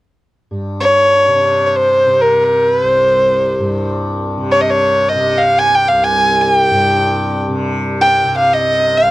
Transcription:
0.51 G2
0.81 C#5
1.28 C3
1.66 C#5
1.76 C5
2.06 C3
2.21 A#4
2.45 A#4
2.69 B4
2.83 C2 C5
3.59 G2
4.38 C3
4.52 C#5
4.61 D#5
4.70 C#5
5.09 D#5
5.15 C3
5.38 F5
5.59 G#5
5.75 G5
5.88 F5
5.93 C2
6.04 G#5
6.41 G#5
6.55 G5
6.71 G2
7.49 C3
8.01 G5
8.24 C3
8.38 F5
8.54 D#5
8.98 F5
9.02 C2

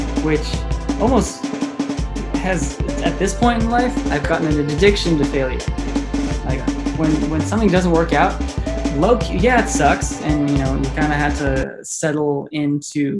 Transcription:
Already playing: B3 C4 E4 G4
0.00 A1
0.07 snare
0.16 snare, closed hi-hat
0.26 snare
0.35 A1, closed hi-hat
0.53 A1, kick, closed hi-hat
0.71 kick, closed hi-hat
0.81 closed hi-hat
0.89 snare, closed hi-hat
0.99 snare
1.07 kick, closed hi-hat
1.16 C2, snare
1.26 closed hi-hat
1.43 snare, closed hi-hat
1.53 snare
1.61 snare, closed hi-hat
1.79 snare, closed hi-hat
1.89 snare, closed hi-hat
1.97 G1 A#3 F4 A4, kick, closed hi-hat
2.16 snare, closed hi-hat
2.34 snare, closed hi-hat
2.44 snare
2.52 closed hi-hat
2.61 A#1, snare
2.70 closed hi-hat
2.80 kick
2.88 G1 D5, snare, closed hi-hat
2.97 snare
3.06 D5, snare, closed hi-hat
3.16 snare
3.24 G1, closed hi-hat
3.42 G1 C5, kick, closed hi-hat
3.60 kick, closed hi-hat
3.70 closed hi-hat
3.78 snare, closed hi-hat
3.88 snare
3.97 snare, closed hi-hat
4.06 A#1, snare, closed hi-hat
4.11 snare, closed hi-hat
4.14 closed hi-hat
4.24 C5, kick
4.32 C5, snare, closed hi-hat
4.41 A#4, snare
4.51 kick, closed hi-hat
4.68 snare, closed hi-hat
4.78 kick, closed hi-hat
4.87 G1, kick, closed hi-hat
5.05 snare, closed hi-hat
5.23 snare, closed hi-hat
5.32 snare
5.51 A#1
5.60 closed hi-hat
5.68 kick
5.77 G1, snare, closed hi-hat
5.87 snare
5.95 snare, closed hi-hat
6.05 snare
6.13 G1, snare, closed hi-hat
6.18 snare, closed hi-hat
6.23 snare, closed hi-hat
6.27 snare, closed hi-hat
6.31 G1, kick, closed hi-hat
6.49 kick, closed hi-hat
6.58 closed hi-hat
6.67 snare, closed hi-hat
6.78 snare
6.86 snare, closed hi-hat
6.95 A#1, kick
7.04 snare, closed hi-hat
7.09 snare, closed hi-hat
7.13 snare, closed hi-hat
7.21 D1, snare, closed hi-hat
7.31 G2, snare
7.40 snare, closed hi-hat
7.57 A#1, closed hi-hat
7.67 snare
7.76 A1 B3 C4 D4 G4, kick, closed hi-hat
7.94 snare, closed hi-hat
8.12 snare, closed hi-hat
8.22 snare
8.30 closed hi-hat
8.39 C2, snare
8.48 closed hi-hat
8.58 kick
8.66 A1 E5, snare, closed hi-hat
8.77 snare
8.85 E5, snare, closed hi-hat
8.94 snare
9.02 A1, closed hi-hat
9.21 A1, kick, closed hi-hat
9.39 kick, closed hi-hat
9.49 closed hi-hat
9.57 G5, snare, closed hi-hat
9.67 snare
9.75 snare, closed hi-hat
9.84 C2, snare, closed hi-hat
9.89 snare, closed hi-hat
9.93 closed hi-hat
10.02 kick
10.11 snare, closed hi-hat
10.20 snare
10.29 E5, kick, closed hi-hat
10.47 snare, closed hi-hat
10.56 kick, closed hi-hat
10.65 A1, kick, closed hi-hat
10.83 snare, closed hi-hat
11.01 snare, closed hi-hat
11.11 snare
11.19 closed hi-hat
11.29 C2, snare
11.37 closed hi-hat
11.47 kick
11.56 A1, snare, closed hi-hat

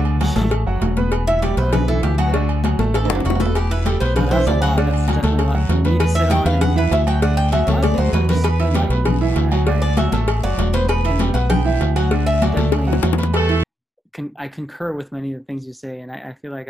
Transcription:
Already playing: D2 D3 D4 D5
0.05 high conga, low agogo
0.21 F#3 F#4 F#5, cowbell, high conga, low timbale, low agogo
0.36 A1 A3 A4 A5, cowbell, high conga
0.51 cowbell, high conga, low agogo
0.66 F#1 F#3 F#4 F#5, high conga
0.81 E1, cowbell, high conga, low timbale, low agogo
0.97 B3 B4 B5, cowbell, high conga
1.12 cowbell, high conga, low agogo
1.27 E4 E5 E6, high conga, low agogo
1.42 G3 G4 D5 G5, cowbell, high conga, low timbale, low agogo
1.57 B1 B3 B4 C5 B5, cowbell, high conga
1.73 B4, cowbell, high conga, low conga, low agogo
1.88 E3 E4 A4 E5, high conga, low conga
2.03 D2 G4, cowbell, high conga, low timbale, low agogo
2.18 F#3 F#4 F#5, high conga, low agogo
2.33 D3 D4 D5, cowbell, high conga
2.49 high conga, low agogo
2.64 F#3 F#4 F#5, cowbell, high conga, low timbale, low agogo
2.79 A1 A3 A4 A5, cowbell, high conga
2.94 A4, cowbell, high conga, high timbale, low agogo
3.05 F#3, high timbale
3.10 F#1 D4 F#4 F#5, high bongo
3.15 high timbale
3.20 low bongo
3.24 E1 F#4, cowbell, high conga, low timbale, low agogo
3.30 low bongo
3.35 low timbale
3.40 B3 A4 B4 B5, cowbell, low bongo, high conga
3.46 low timbale
3.55 G4, cowbell, high conga, low agogo, long guiro
3.71 E4 B4 E5 E6, high conga, low agogo
3.85 G3 G4 A4 G5, cowbell, high conga, low timbale, low agogo, short guiro
4.00 B1 B3 B4 C5 B5, cowbell, high conga, short guiro
4.16 B4, cowbell, high conga, low conga, low agogo, long guiro
4.31 E3 E4 C5 E5, high conga, low conga
4.47 D2 D5, cowbell, high conga, low timbale, low agogo, short guiro
4.62 F#3 F#4 F#5, low agogo, short guiro
4.78 D3 D4 D5, cowbell, long guiro
4.93 high conga, low agogo
5.08 F#3 F#4 F#5, cowbell, high conga, low timbale, low agogo, short guiro
5.23 D2 A3 A4 A5, cowbell, high conga, short guiro
5.39 cowbell, high conga, low agogo, long guiro
5.54 F#3 F#4 F#5, high conga
5.69 E2, cowbell, high conga, low timbale, low agogo, short guiro
5.84 B3 B4 B5, cowbell, high conga, short guiro
6.00 B4, cowbell, high conga, low agogo, long guiro
6.15 E4 E5 E6, high conga, low agogo
6.30 G3 G4 G5, cowbell, high conga, low timbale, low agogo, short guiro
6.45 E2 B3 B4 F5 B5, cowbell, high conga, short guiro
6.61 F#5, cowbell, high conga, low conga, low agogo, long guiro
6.75 E3 E4 B4 E5, high conga, low conga
6.91 D2 E5, cowbell, high conga, low timbale, low agogo, short guiro
7.07 F#3 F#4 F#5 G5, low agogo, short guiro
7.22 D3 D4 D5 F#5, cowbell, high conga, long guiro
7.37 G5, high conga, low agogo
7.52 F#3 F#4 E5 F#5, cowbell, high conga, low timbale, low agogo, short guiro
7.67 D2 A3 A4 C#5 A5, cowbell, high conga, short guiro
7.83 D5, cowbell, high conga, low agogo, long guiro
7.98 D2 F#3 F#4 C5 F#5
8.13 E2 B4, cowbell, low timbale, low agogo, short guiro
8.29 B3 A#4 B4 B5, cowbell, low conga, short guiro
8.44 B4, cowbell, high conga, low agogo, long guiro
8.59 E4 E5 E6, high conga, low agogo
8.74 G3 G4 G5, cowbell, high conga, low timbale, low agogo, short guiro
8.90 B1 B3 B4 B5, cowbell, high conga, short guiro
9.05 cowbell, high conga, low conga, low agogo, long guiro
9.21 E3 E4 E5, high conga
9.36 D2, cowbell, high conga, low timbale, low agogo, short guiro
9.51 F#3 F#4 F#5, low agogo, short guiro
9.67 D3 D4 D5, cowbell, long guiro
9.82 D5, high conga, low agogo
9.97 F#3 F#4 E5 F#5, cowbell, high conga, low timbale, low agogo, short guiro
10.12 A1 A3 A4 A5, cowbell, high conga, short guiro
10.28 cowbell, high conga, low agogo, long guiro
10.43 F#1 F#3 F#4 D5 F#5, high conga
10.58 E1, cowbell, high conga, low timbale, low agogo, short guiro
10.73 B3 B4 C5 B5, cowbell, high conga, short guiro
10.89 B4, cowbell, high conga, low agogo, long guiro
11.05 E4 E5 E6, high conga, low agogo
11.19 G3 G4 G5, cowbell, high conga, low timbale, low agogo, short guiro
11.34 B1 B3 B4 F#5 B5, cowbell, high conga, short guiro
11.50 G5, cowbell, high conga, low conga, low agogo, long guiro
11.65 E3 E4 E5, high conga
11.81 D2, cowbell, high conga, low timbale, low agogo, short guiro
11.96 F#3 F#4 F#5, low agogo, short guiro
12.11 D3 D4 D5, cowbell, long guiro
12.26 E5, high conga, low agogo
12.41 F#3 F#4 D5 F#5, cowbell, high conga, low timbale, low agogo, short guiro
12.57 D2 A3 A4 A5, cowbell, high conga, short guiro
12.72 cowbell, high bongo, high conga, low agogo, long guiro
12.87 F#3 F#4 F#5
12.93 low bongo
13.03 E2, cowbell, low bongo, high conga, low timbale, low agogo, short guiro
13.13 low bongo
13.18 B3 B4 B5, cowbell, high conga, short guiro
13.23 low bongo
13.33 G3 A3 G4 A4 B4, cowbell, low agogo, long guiro
13.49 E3 E4 E5, high conga, low agogo

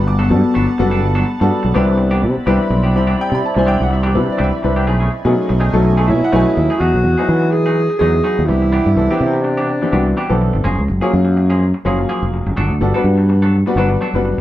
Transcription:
Already playing: G1 G3 B3 D4 F#4 B4 F#5 A5
0.07 D6, muted clean electric guitar stroke
0.19 F#3 B3 D4 A4
0.30 G2 G3 B3 D4 F#4 A4, muted clean electric guitar stroke
0.45 muted fretless electric bass stroke
0.54 G1 F#3 B3 D4 A4
0.67 muted clean electric guitar stroke
0.77 F#1 G3 B3 D4 F#4 A4, muted clean electric guitar stroke
0.91 B3 D4 A4
1.04 G1
1.15 F#3 B3 D4 A4
1.26 muted clean electric guitar stroke
1.40 G2 G3 B3 D4 F#4 A4, muted clean electric guitar stroke
1.63 B1, muted clean electric guitar stroke
1.73 C2 E3 G3 B3 C4 D4 E4 G4 B4 D5 B5
1.87 muted clean electric guitar stroke
1.97 muted clean electric guitar stroke
2.11 E3 B3 D4 G4
2.23 C3, muted clean electric guitar stroke
2.37 muted fretless electric bass stroke
2.46 C2 E3 G3 B3 C4 D4 E4 G4 B4
2.60 muted clean electric guitar stroke
2.70 B1, muted clean electric guitar stroke
2.83 B3 D4 G4
2.94 C2 G3 C4 D4 E4 G4 B5
3.07 E3 B3 D4 G4
3.12 D5
3.17 G5, muted clean electric guitar stroke
3.30 C3, muted clean electric guitar stroke
3.35 B5
3.46 A5
3.54 C2 G3 C4 D4 E4 C5, muted clean electric guitar stroke
3.59 G#5
3.66 E3 B3 D4 G4 G5
3.79 C2 F#5, muted clean electric guitar stroke
3.90 E5, muted clean electric guitar stroke
4.03 E3 B3 D4 G4
4.14 C3 G3 C4 D4 E4 B4, muted clean electric guitar stroke
4.29 D5, muted fretless electric bass stroke
4.38 C2 E3 B3 D4 G4
4.43 E5
4.51 muted clean electric guitar stroke
4.62 C2 G3 C4 D4 E4 B4, muted clean electric guitar stroke
4.76 B3 D4 G4
4.86 B1 D#3 A3 C#4 G#4 D#5 G#5
5.00 D#3 A3 C#4 G#4
5.11 muted clean electric guitar stroke
5.25 B2 F#3 A3 C#4 D#4 G#4, muted clean electric guitar stroke
5.49 B1, muted clean electric guitar stroke
5.60 D#3 A3 C#4 G#4
5.73 B1 F#3 A3 C#4 D#4 A4, muted clean electric guitar stroke
5.84 muted clean electric guitar stroke
5.97 D#3 A3 C#4 G#4 A4
6.07 B2 E4 C#5, muted clean electric guitar stroke
6.22 F#5, muted fretless electric bass stroke
6.32 B1 D#3 F#3 A3 C#4 G#4 B4 D#5
6.36 G#5
6.45 muted clean electric guitar stroke
6.57 D#2, muted clean electric guitar stroke
6.70 A3 C#4 G#4
6.79 E2 F#3 B3 D#4 F#4 G#4
6.94 B1
7.04 E2, muted clean electric guitar stroke
7.18 F#3 B3 D#4 E4 G#4
7.29 E3, muted clean electric guitar stroke
7.42 muted clean electric guitar stroke
7.51 G#4, muted clean electric guitar stroke
7.66 F#3 B3 D#4 G#4
7.90 muted clean electric guitar stroke
7.99 E2 F#3 B3 D#4 E4 G#4
8.13 muted clean electric guitar stroke
8.23 F#3 B3 D#4 G#4
8.39 D#2
8.45 C2 E3 B3 C4 D4 E4 G4, muted clean electric guitar stroke
8.62 muted clean electric guitar stroke
8.72 E3 B3 D4 G4
8.86 G2
8.96 C2 E3 B3 C4 D4 A4, muted clean electric guitar stroke
9.10 E3 B3 C4 D4 G4
9.20 C3, muted clean electric guitar stroke
9.33 muted clean electric guitar stroke
9.42 D4, muted clean electric guitar stroke
9.57 E3 B3 D4 G4
9.82 E3 B3 C4 D4 G4, muted clean electric guitar stroke
9.92 C2 E3 B3 C4 D4 F#4 G4
10.06 muted clean electric guitar stroke
10.17 E3 B3 D4 G4
10.29 B1 E3 B3 C4 D4 A4
10.41 muted clean electric guitar stroke
10.53 G1, muted clean electric guitar stroke
10.64 F#1 F3 A#3 C#4 G#4
10.78 C#2
10.88 F#1, muted clean electric guitar stroke
11.01 F#3 A#3 C#4 F4 G#4
11.12 F#2, muted clean electric guitar stroke
11.25 muted clean electric guitar stroke
11.37 muted clean electric guitar stroke
11.50 F3 A#3 C#4 G#4
11.74 muted clean electric guitar stroke
11.85 F#1 F3 F#3 A#3 C#4 F4 G#4
11.99 muted clean electric guitar stroke
12.09 F3 A#3 C#4 G#4
12.23 F1
12.33 muted clean electric guitar stroke
12.46 F#1, muted clean electric guitar stroke
12.57 G1 F#3 B3 D4 A4
12.70 D2
12.80 G1 G3 B3 D4 F#4 A4, muted clean electric guitar stroke
12.94 G3 B3 D4 F#4 A4 B4
13.04 G2, muted clean electric guitar stroke
13.18 muted clean electric guitar stroke
13.29 muted clean electric guitar stroke
13.42 F#3 B3 D4 A4
13.66 G3 B3 D4 F#4 B4, muted clean electric guitar stroke
13.76 G1 F#3 G3 B3 D4 F#4 A4 B4
13.90 muted clean electric guitar stroke
14.01 F#3 B3 D4 A4
14.14 F#1 G3 B3 D4 F#4 B4
14.25 muted clean electric guitar stroke

